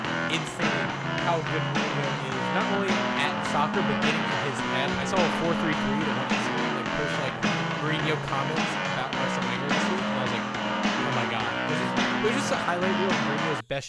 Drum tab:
HH |o-o-o-o-o-o-o-o-|o-o-o-o-o-o-o-o-|o-o-o-o-o-o-o-o-|o-o-o-o-o-o-o-o-|
SD |----o-------o---|----o-------o---|----o-------o---|----o-------o---|
BD |o--o--o-o-o-----|o--o--o-o-o-----|o--o--o-o-o-----|o--o--o-o-o-----|

HH |o-o-o-o-o-o-o-o-|o-o-o-o-o-o-o-o-|
SD |----o-------o---|----o-------o---|
BD |o--o--o-o-o-----|o--o--o-o-o-----|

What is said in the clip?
insane how good Mourinho is, not only at soccer but getting in his head. I saw a four three three, the one Instagram like post Yeah, like yeah, Mourinho comments about Arsene Wenger this week, and I was like, oh my god, it was just it was just a highlight reel of Mourinho's best